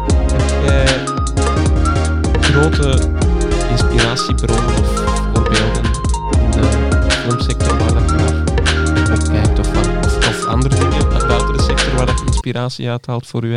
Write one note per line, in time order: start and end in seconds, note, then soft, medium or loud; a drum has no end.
0.00 0.12 G#3 medium
0.00 0.10 F4 medium
0.00 0.12 A#4 medium
0.00 0.12 C5 loud
0.00 0.14 A#5 medium
0.08 0.37 C#2 loud
0.08 0.65 C#3 medium
0.08 0.66 C4 medium
0.08 0.37 C#4 medium
0.08 0.66 F4 medium
0.08 0.37 G#4 medium
0.08 0.37 C5 medium
0.08 0.37 D#5 medium
0.08 0.37 F5 medium
0.08 kick loud
0.08 closed hi-hat medium
0.12 0.67 D#5 medium
0.29 closed hi-hat medium
0.39 0.66 C#2 loud
0.39 0.66 C#4 loud
0.39 0.66 G#4 medium
0.39 0.66 C5 medium
0.39 0.66 D#5 medium
0.39 0.66 F5 loud
0.49 closed hi-hat medium
0.67 0.76 C#2 loud
0.67 0.79 C#3 medium
0.67 0.80 C4 medium
0.67 0.76 C#4 medium
0.67 0.80 F4 medium
0.67 0.76 G#4 medium
0.67 0.80 D#5 loud
0.67 0.76 F5 medium
0.67 0.82 F6 medium
0.67 kick loud
0.67 closed hi-hat medium
0.78 0.87 C#2 loud
0.78 0.89 C#4 loud
0.78 0.89 G#4 medium
0.78 0.89 C5 medium
0.78 0.89 D#5 medium
0.78 0.89 F5 loud
0.88 clap loud
0.88 closed hi-hat medium
1.07 1.14 D#6 medium
1.07 closed hi-hat medium
1.17 1.23 D#6 medium
1.17 kick medium
1.27 closed hi-hat medium
1.37 1.54 C#2 loud
1.37 1.54 C#4 loud
1.37 1.54 G#4 medium
1.37 1.54 C5 medium
1.37 1.54 D#5 loud
1.37 1.54 F5 loud
1.37 closed hi-hat medium
1.42 closed hi-hat medium
1.46 1.70 D#6 medium
1.46 cross-stick medium
1.46 closed hi-hat medium
1.56 1.74 D#2 medium
1.56 1.73 D#3 medium
1.56 1.73 D#4 medium
1.56 1.73 G4 medium
1.56 1.73 C#5 medium
1.56 1.73 G5 medium
1.64 2.21 D#3 medium
1.64 2.22 C#4 medium
1.64 2.22 F4 medium
1.64 kick loud
1.64 closed hi-hat medium
1.68 2.23 G4 medium
1.76 1.93 D#2 loud
1.76 1.93 D#3 medium
1.76 1.93 D#4 medium
1.76 1.93 G4 medium
1.76 1.93 C#5 medium
1.76 1.93 F5 medium
1.85 1.93 F6 medium
1.85 closed hi-hat medium
1.95 2.22 D#2 loud
1.95 2.06 D#3 medium
1.95 2.06 D#4 medium
1.95 2.06 G4 medium
1.95 2.06 C#5 medium
1.95 2.06 F5 loud
2.05 closed hi-hat medium
2.23 2.32 D#2 loud
2.23 2.35 D#3 medium
2.23 2.32 D#3 medium
2.23 2.36 C#4 medium
2.23 2.32 D#4 medium
2.23 2.36 F4 medium
2.23 2.32 G4 medium
2.23 2.36 G4 loud
2.23 2.32 C#5 medium
2.23 2.32 G5 medium
2.23 kick loud
2.23 closed hi-hat medium
2.34 3.23 D#2 medium
2.34 3.19 D#3 medium
2.34 3.19 D#4 medium
2.34 3.19 G4 medium
2.34 3.19 C#5 medium
2.34 3.19 F5 medium
2.34 cross-stick medium
2.44 clap loud
2.44 closed hi-hat medium
2.54 2.93 F6 medium
2.63 closed hi-hat medium
2.73 kick medium
2.73 clap soft
2.83 closed hi-hat medium
2.93 kick medium
2.93 closed hi-hat soft
2.97 closed hi-hat medium
3.02 closed hi-hat medium
3.20 3.49 F1 medium
3.20 3.77 F3 medium
3.20 3.49 F3 medium
3.20 3.77 D#4 medium
3.20 3.49 F4 medium
3.20 3.78 G4 medium
3.20 3.49 G#4 medium
3.20 3.79 G#4 medium
3.20 3.49 D#5 medium
3.20 3.49 G5 medium
3.20 kick loud
3.20 closed hi-hat medium
3.41 closed hi-hat medium
3.51 3.78 F1 loud
3.51 3.78 F3 medium
3.51 3.78 F4 medium
3.51 3.78 G#4 medium
3.51 3.78 D#5 medium
3.51 3.78 F5 loud
3.61 closed hi-hat medium
3.79 3.88 F1 loud
3.79 3.91 F3 medium
3.79 3.88 F3 medium
3.79 3.92 D#4 medium
3.79 3.88 F4 medium
3.79 3.92 G4 medium
3.79 3.88 G#4 medium
3.79 3.92 G#4 loud
3.79 3.88 D#5 medium
3.79 3.88 F5 medium
3.79 3.94 F6 medium
3.79 kick loud
3.79 closed hi-hat medium
3.90 3.99 F1 loud
3.90 4.01 F3 loud
3.90 4.01 F4 medium
3.90 4.01 G#4 medium
3.90 4.00 D#5 medium
3.90 4.01 F5 loud
3.99 clap loud
3.99 closed hi-hat medium
4.19 4.26 D#6 medium
4.19 closed hi-hat medium
4.29 4.35 D#6 medium
4.29 kick medium
4.38 closed hi-hat medium
4.49 4.66 F1 loud
4.49 4.66 F3 loud
4.49 4.66 F4 medium
4.49 4.66 G#4 medium
4.49 4.66 D#5 medium
4.49 4.66 G5 loud
4.49 closed hi-hat soft
4.53 closed hi-hat medium
4.58 4.82 D#6 medium
4.58 cross-stick medium
4.58 closed hi-hat medium
4.68 4.86 G#1 loud
4.68 4.85 G#3 medium
4.68 4.85 G#4 medium
4.68 4.85 A#4 medium
4.68 4.85 C5 medium
4.68 4.85 G#5 medium
4.76 5.33 G#3 medium
4.76 5.33 F4 medium
4.76 5.34 A#4 medium
4.76 kick loud
4.76 closed hi-hat medium
4.80 5.35 C5 medium
4.88 5.05 G#1 medium
4.88 5.05 G#3 medium
4.88 5.05 G#4 medium
4.88 5.05 A#4 medium
4.88 5.05 C5 medium
4.88 5.05 F5 loud
4.97 5.05 F6 medium
4.97 closed hi-hat medium
5.07 5.34 G#1 loud
5.07 5.17 G#3 medium
5.07 5.17 G#4 medium
5.07 5.17 A#4 medium
5.07 5.17 C5 medium
5.07 5.17 F5 loud
5.07 5.13 C6 medium
5.16 5.23 C6 medium
5.16 closed hi-hat medium
5.35 5.44 G#1 loud
5.35 5.47 G#3 medium
5.35 5.44 G#3 medium
5.35 5.47 F4 medium
5.35 5.44 G#4 medium
5.35 5.43 A#4 medium
5.35 5.48 A#4 medium
5.35 5.43 C5 medium
5.35 5.48 C5 loud
5.35 5.44 G#5 medium
5.35 5.42 D#6 medium
5.35 kick loud
5.35 closed hi-hat medium
5.46 6.31 G#1 medium
5.46 6.31 G#3 medium
5.46 6.31 G#4 medium
5.46 6.31 A#4 medium
5.46 6.31 C5 medium
5.46 6.31 F5 medium
5.46 5.52 D#6 medium
5.46 cross-stick medium
5.55 clap loud
5.55 closed hi-hat medium
5.75 closed hi-hat medium
5.85 5.91 C6 medium
5.85 kick medium
5.85 clap soft
5.94 6.01 C6 medium
5.94 closed hi-hat medium
6.04 kick medium
6.04 closed hi-hat soft
6.09 closed hi-hat medium
6.14 6.37 A#5 medium
6.14 closed hi-hat medium
6.31 6.61 C#2 loud
6.31 6.88 C#3 medium
6.31 6.89 C4 medium
6.31 6.60 C#4 medium
6.31 6.90 F4 medium
6.31 6.60 G#4 medium
6.31 6.60 C5 medium
6.31 6.60 D#5 medium
6.31 6.90 D#5 medium
6.31 6.60 F5 medium
6.31 kick loud
6.31 closed hi-hat medium
6.53 closed hi-hat medium
6.63 6.90 C#2 loud
6.63 6.89 C#4 loud
6.63 6.89 G#4 medium
6.63 6.89 C5 medium
6.63 6.89 D#5 medium
6.63 6.89 F5 loud
6.72 closed hi-hat medium
6.91 7.00 C#2 loud
6.91 7.03 C#3 medium
6.91 7.03 C4 medium
6.91 6.99 C#4 medium
6.91 7.04 F4 medium
6.91 6.99 G#4 medium
6.91 6.99 C5 medium
6.91 6.99 D#5 medium
6.91 7.04 D#5 loud
6.91 6.99 F5 medium
6.91 7.05 F6 medium
6.91 kick loud
6.91 closed hi-hat medium
7.02 7.10 C#2 loud
7.02 7.12 C#4 loud
7.02 7.12 G#4 medium
7.02 7.12 C5 medium
7.02 7.12 D#5 medium
7.02 7.12 F5 loud
7.11 clap loud
7.11 closed hi-hat medium
7.31 7.37 D#6 medium
7.31 closed hi-hat medium
7.41 7.47 D#6 medium
7.41 kick medium
7.50 closed hi-hat medium
7.60 7.78 C#2 loud
7.60 7.77 C#4 loud
7.60 7.77 G#4 loud
7.60 7.77 C5 medium
7.60 7.77 D#5 medium
7.60 7.77 F5 loud
7.60 closed hi-hat soft
7.65 closed hi-hat medium
7.70 7.93 D#6 medium
7.70 cross-stick medium
7.70 closed hi-hat medium
7.80 7.97 D#2 medium
7.80 7.97 D#3 medium
7.80 7.97 D#4 medium
7.80 7.97 G4 medium
7.80 7.97 C#5 medium
7.80 7.97 G5 medium
7.87 8.44 D#3 medium
7.87 8.45 C#4 medium
7.87 8.46 F4 medium
7.87 8.46 G4 medium
7.87 kick loud
7.87 closed hi-hat medium
7.99 8.17 D#2 loud
7.99 8.16 D#3 medium
7.99 8.16 D#4 medium
7.99 8.16 G4 medium
7.99 8.16 C#5 medium
7.99 8.16 F5 medium
8.08 8.17 F6 medium
8.08 closed hi-hat medium
8.19 8.46 D#2 loud
8.19 8.29 D#3 medium
8.19 8.29 D#4 medium
8.19 8.29 G4 medium
8.19 8.29 C#5 medium
8.19 8.29 F5 loud
8.28 closed hi-hat medium
8.47 8.56 D#2 loud
8.47 8.59 D#3 medium
8.47 8.55 D#3 medium
8.47 8.59 C#4 medium
8.47 8.55 D#4 medium
8.47 8.59 F4 medium
8.47 8.55 G4 medium
8.47 8.60 G4 loud
8.47 8.55 C#5 medium
8.47 8.55 G5 medium
8.47 kick loud
8.47 closed hi-hat medium
8.58 8.95 D#2 loud
8.58 8.95 D#3 medium
8.58 8.95 D#4 medium
8.58 8.95 G4 medium
8.58 8.95 C#5 medium
8.58 8.95 F5 medium
8.58 cross-stick medium
8.67 clap loud
8.67 closed hi-hat medium
8.77 9.16 F6 medium
8.86 closed hi-hat medium
8.97 9.04 D#2 loud
8.97 9.04 D#3 medium
8.97 9.04 D#4 medium
8.97 9.04 G4 medium
8.97 9.04 C#5 medium
8.97 9.04 A#5 medium
8.97 clap soft
9.06 9.43 D#2 loud
9.06 9.43 D#3 medium
9.06 9.43 D#4 medium
9.06 9.43 G4 medium
9.06 9.43 C#5 medium
9.06 9.43 G5 loud
9.06 closed hi-hat medium
9.16 closed hi-hat medium
9.21 closed hi-hat medium
9.25 closed hi-hat medium
9.43 9.73 F1 medium
9.43 10.00 F3 medium
9.43 9.72 F3 medium
9.43 10.01 D#4 medium
9.43 9.72 F4 medium
9.43 10.01 G4 medium
9.43 9.72 G#4 medium
9.43 9.72 D#5 medium
9.43 9.72 G5 medium
9.43 kick loud
9.43 closed hi-hat medium
9.47 10.02 G#4 medium
9.64 closed hi-hat medium
9.74 10.01 F1 loud
9.74 10.01 F3 loud
9.74 10.01 F4 medium
9.74 10.01 G#4 medium
9.74 10.01 D#5 medium
9.74 10.01 F5 loud
9.84 closed hi-hat medium
10.02 10.11 F1 loud
10.02 10.14 F3 medium
10.02 10.11 F3 medium
10.02 10.15 D#4 medium
10.02 10.11 F4 medium
10.02 10.15 G4 medium
10.02 10.11 G#4 medium
10.02 10.15 G#4 loud
10.02 10.11 D#5 medium
10.02 10.11 F5 medium
10.02 10.17 F6 medium
10.02 kick loud
10.02 closed hi-hat medium
10.13 10.22 F1 loud
10.13 10.24 F3 medium
10.13 10.24 F4 medium
10.13 10.24 G#4 medium
10.13 10.24 D#5 medium
10.13 10.24 F5 loud
10.23 clap loud
10.23 closed hi-hat medium
10.42 10.49 D#6 medium
10.42 closed hi-hat medium
10.52 10.58 D#6 medium
10.52 kick medium
10.62 closed hi-hat medium
10.72 10.89 F2 loud
10.72 10.89 F3 loud
10.72 10.89 F4 medium
10.72 10.89 G#4 medium
10.72 10.89 D#5 medium
10.72 10.89 G5 loud
10.72 closed hi-hat medium
10.77 closed hi-hat medium
10.81 11.05 D#6 medium
10.81 cross-stick medium
10.81 closed hi-hat medium
10.91 11.09 G#1 loud
10.91 11.08 G#3 medium
10.91 11.08 G#4 medium
10.91 11.08 A#4 medium
10.91 11.08 C5 medium
10.91 11.08 G#5 medium
10.99 11.56 G#3 medium
10.99 11.56 F4 medium
10.99 11.57 A#4 medium
10.99 kick loud
10.99 closed hi-hat medium
11.03 11.58 C5 medium
11.11 11.28 G#1 loud
11.11 11.28 G#3 medium
11.11 11.28 G#4 medium
11.11 11.28 A#4 medium
11.11 11.28 C5 medium
11.11 11.28 F5 medium
11.20 11.28 F6 medium
11.20 closed hi-hat medium
11.30 11.57 G#1 loud
11.30 11.41 G#3 medium
11.30 11.41 G#4 medium
11.30 11.41 A#4 medium
11.30 11.41 C5 medium
11.30 11.41 F5 loud
11.30 11.36 C6 medium
11.39 11.46 C6 medium
11.39 closed hi-hat medium
11.58 11.67 G#1 loud
11.58 11.70 G#3 medium
11.58 11.67 G#3 medium
11.58 11.71 F4 medium
11.58 11.67 G#4 medium
11.58 11.67 A#4 medium
11.58 11.71 A#4 medium
11.58 11.67 C5 medium
11.58 11.71 C5 loud
11.58 11.67 G#5 medium
11.58 11.66 D#6 medium
11.58 kick loud
11.58 closed hi-hat medium
11.69 12.42 G#1 loud
11.69 12.42 G#3 medium
11.69 12.42 G#4 medium
11.69 12.42 A#4 medium
11.69 12.42 C5 medium
11.69 12.42 F5 medium
11.69 11.75 D#6 medium
11.69 cross-stick medium
11.79 clap loud
11.79 closed hi-hat medium
11.98 closed hi-hat medium
12.08 12.14 C6 medium
12.08 kick medium
12.08 clap soft
12.18 12.24 C6 medium
12.18 closed hi-hat medium
12.28 kick medium
12.28 closed hi-hat medium
12.33 closed hi-hat medium
12.37 12.42 A#5 medium
12.37 closed hi-hat medium